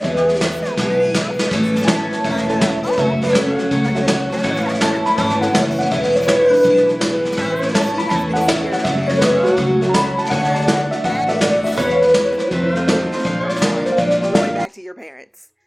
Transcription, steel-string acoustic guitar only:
X:1
M:4/4
L:1/8
Q:"Swing" 1/4=164
K:A
V:1 name="Steel-string acoustic guitar"
[E,,B,,E,G,B,G] [E,G,B,G] [E,G,B,G] [E,G,B,G] [E,,B,,E,G,B,G] [E,G,B,G] [E,G,B,G] [E,G,B,G] | [A,,E,A,CA] [A,CA] [E,A,CA] [A,CA] [A,,E,A,CA] [A,CA] [E,A,CA] [A,CA] | [F,,C,F,A,CF] [F,A,CF] [F,A,CF] [F,A,CF] [F,,C,F,A,CF] [F,A,CF] [F,A,CF] [F,A,CF] | [A,,E,A,CE] [A,CE] [E,A,CE] [A,CE] [A,,E,A,CE] [A,CE] [E,A,CE] [A,CE] |
[E,,B,,E,G,B,E] [E,G,B,E] [E,G,B,E] [E,G,B,E] [E,,B,,E,G,B,E] [E,G,B,E] [E,G,B,E] [E,G,B,E] | [A,,E,A,CE] [A,CE] [E,A,CE] [A,CE] [A,,E,A,CE] [A,CE] [E,A,CE] [A,CE] | [F,,C,F,A,CF] [F,A,CF] [F,A,CF] [F,A,CF] [F,,C,F,A,CF] [F,A,CF] [F,A,CF] [F,A,CF] | [D,A,DF] [A,DF] [D,A,DF] [A,DF] [D,A,DF] [A,DF] [D,A,DF] [A,DF] |
[E,,B,,E,G,B,E] [E,G,B,E] [E,G,B,E] [E,G,B,E] [=F,,=C,_E,A,=C=F] [E,A,CF] [E,A,CF] [E,A,CF] | [K:Bb] [B,,D,B,DF] [B,DF] [D,B,DF] [B,DF] [B,,D,B,DF] [B,DF] [D,B,DF] [B,DF] |]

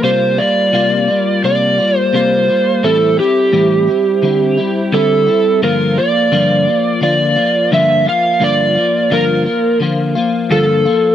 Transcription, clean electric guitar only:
X:1
M:4/4
L:1/8
Q:1/4=86
K:Gdor
V:1 name="Clean electric guitar"
[C,G,B,F] [G,B,F] [C,G,B,F] [G,B,F] [C,G,B,F] [G,B,F] [C,G,B,F] [G,B,F] | [A,,E,G,CE] [G,CE] [A,,E,G,CE] [G,CE] [D,G,CE] [G,CE] [D,G,CE] [G,CE] | [G,,D,F,B,F] [F,B,F] [G,,D,F,B,F] [F,B,F] [D,F,B,F] [F,B,F] [G,,D,F,B,F] [F,B,F] | [G,,D,F,B,F] [F,B,F] [G,,D,F,B,F] [F,B,F] [D,F,B,F] [F,B,F] [G,,D,F,B,F] [F,B,F] |]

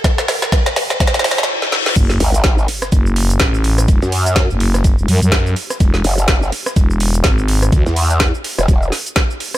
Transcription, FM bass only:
X:1
M:4/4
L:1/16
Q:"Swing 16ths" 1/4=125
K:F#m
V:1 name="FM bass" clef=bass
z16 | F,,,2 z6 F,,,4 A,,,4 | E,,, z4 F,,,4 E,,, F,, F,,3 z2 | E,,,2 z6 E,,,4 G,,,4 |
D,, z12 z3 |]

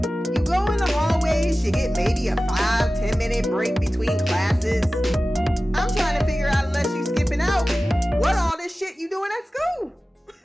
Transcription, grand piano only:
X:1
M:4/4
L:1/8
Q:1/4=141
K:Ebm
V:1 name="Grand piano"
B c z B =d f d z | e f z g f e3 | =B =d z ^d4 B | e f z g f e3 |
B c z B =d f d z |]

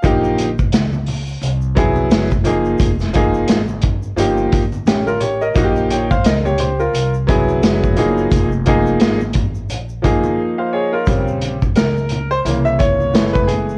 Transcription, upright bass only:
X:1
M:4/4
L:1/16
Q:"Swing 16ths" 1/4=87
K:Fm
V:1 name="Upright bass" clef=bass
B,,,4 D,,4 C,,4 _G,,,4 | F,,,4 A,,,4 G,,,2 A,,,2 =A,,,4 | B,,,4 D,,4 C,,4 _G,,,4 | F,,,4 A,,,4 B,,,3 z4 z |
B,,,4 D,,4 C,,4 _G,,,4 |]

